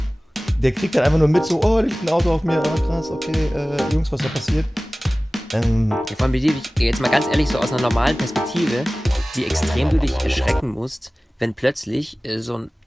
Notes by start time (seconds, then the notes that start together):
0.36 snare, closed hi-hat
0.48 kick, closed hi-hat
0.77 snare
0.93 closed hi-hat
1.05 kick, snare, closed hi-hat
1.34 C4 D#4 G4 A#4
1.50 closed hi-hat
1.62 kick, closed hi-hat
1.91 snare
2.08 closed hi-hat
2.19 kick, snare, closed hi-hat
2.48 C4 D#4 G4 A#4
2.65 snare, closed hi-hat
2.77 kick, closed hi-hat
3.22 closed hi-hat
3.34 kick, snare, closed hi-hat
3.79 C4 D#4 G4 A#4, snare, closed hi-hat
3.91 kick, closed hi-hat
4.20 snare
4.36 closed hi-hat
4.48 kick, snare, closed hi-hat
4.77 snare
4.93 closed hi-hat
5.01 kick, snare, closed hi-hat
5.05 closed hi-hat
5.11 closed hi-hat
5.34 snare
5.50 closed hi-hat
5.62 kick, snare, closed hi-hat
5.91 D#4 F4 G4 A4
6.07 closed hi-hat
6.19 kick, snare, closed hi-hat
6.48 snare
6.64 closed hi-hat
6.77 kick, closed hi-hat
6.93 snare
7.05 D#4 F4 G4 A4, snare
7.14 snare
7.22 closed hi-hat
7.34 kick, snare, closed hi-hat
7.50 snare
7.62 snare
7.78 snare, closed hi-hat
7.91 kick, snare, closed hi-hat
8.07 snare
8.19 snare
8.36 D#4 F4 G4 A4, snare, closed hi-hat
8.56 snare
8.67 snare
8.86 snare
9.05 C2, kick, closed hi-hat, crash
9.11 closed hi-hat
9.15 closed hi-hat
9.34 shaker
9.50 D#2, closed hi-hat
9.63 snare, closed hi-hat
9.91 kick
10.07 C2, closed hi-hat
10.20 closed hi-hat
10.36 C2
10.48 D#2 C4 D#4 G4 A#4, kick, shaker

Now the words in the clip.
der kriegt dann einfach nur mit, so, oh, da liegt ein Auto auf mir, ah, krass, okay, äh, Jungs, was da passiert? Ähm, ja, vor allem dich jetzt mal ganz ehrlich so aus einer normalen Perspektive, wie extrem du dich erschrecken musst, wenn plötzlich äh, so ein